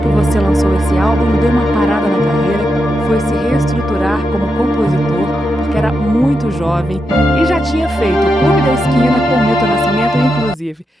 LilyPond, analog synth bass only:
\new Staff \with { instrumentName = "Analog synth bass" } { \clef bass \time 4/4 \key d \minor \tempo 4 = 69 d8 d'8 d'8 d8 d'8 d8 d8 d8 | d8 d'8 d'8 d8 d'8 d8 d8 d8 | d8 d'8 d'8 d8 d8 d8 d8 d8 | }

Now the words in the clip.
que você lançou esse álbum, deu uma parada na carreira, foi se reestruturar como compositor, porque era muito jovem e já tinha feito o Clube da Esquina com Milton Nascimento, inclusive.